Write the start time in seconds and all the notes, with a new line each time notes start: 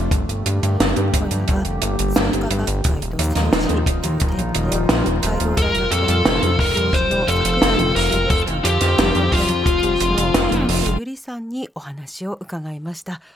Already playing: A3
0.11 G1 D3 G3 A#3 G4, kick, closed hi-hat
0.29 G1, closed hi-hat
0.46 G2, closed hi-hat
0.63 G2, closed hi-hat
0.80 G1, snare, closed hi-hat
0.96 G2, closed hi-hat
1.14 G1, kick, closed hi-hat
1.31 G2, closed hi-hat
1.48 G1, kick, closed hi-hat
1.65 F1, closed hi-hat
1.82 G1, closed hi-hat
1.99 G1, closed hi-hat
2.16 G1, snare, closed hi-hat
2.33 G1, closed hi-hat
2.50 G1, closed hi-hat
2.67 G1, closed hi-hat
2.84 D#1 A#2 D#3 F3 D#4 F4, kick, closed hi-hat
3.02 D#1, closed hi-hat
3.19 D#2, closed hi-hat
3.35 D#2, snare, closed hi-hat
3.53 D#1, snare, closed hi-hat
3.69 D#2, closed hi-hat
3.86 D#1, kick, closed hi-hat
4.04 D#2, closed hi-hat
4.20 D#1, kick, closed hi-hat
4.38 A#1, closed hi-hat
4.55 D#1, closed hi-hat
4.72 D#1, closed hi-hat
4.89 A#1, snare, closed hi-hat
5.06 D#1, closed hi-hat
5.23 D#1, closed hi-hat
5.40 D#1, closed hi-hat
5.57 F1 C3 C4 A#4, kick, closed hi-hat
5.74 F1, closed hi-hat
5.91 F2 A4, closed hi-hat
6.08 F2, closed hi-hat
6.25 F1, snare, closed hi-hat
6.43 F2, closed hi-hat
6.59 F1 A#4, kick, open hi-hat
6.77 F2, closed hi-hat
6.93 F1 C5, kick, closed hi-hat
7.11 D#1, closed hi-hat
7.28 F1 A4, closed hi-hat
7.45 F1, closed hi-hat
7.62 F1, snare, closed hi-hat
7.79 F1, closed hi-hat
7.96 F1 A#4, open hi-hat
8.12 F1, closed hi-hat
8.30 F1 D3 F3 A4, kick, closed hi-hat
8.47 F1, closed hi-hat
8.64 F2 G4, closed hi-hat
8.81 F2, snare, closed hi-hat
8.98 F1, snare, closed hi-hat
9.15 F2, closed hi-hat
9.32 F1 F4, kick, open hi-hat
9.49 F2, closed hi-hat
9.66 F1, kick, closed hi-hat
9.83 F1, closed hi-hat
10.00 F1, closed hi-hat
10.18 F1, closed hi-hat
10.34 F1, snare, closed hi-hat
10.52 F1, closed hi-hat
10.69 F1, open hi-hat
10.86 F1, closed hi-hat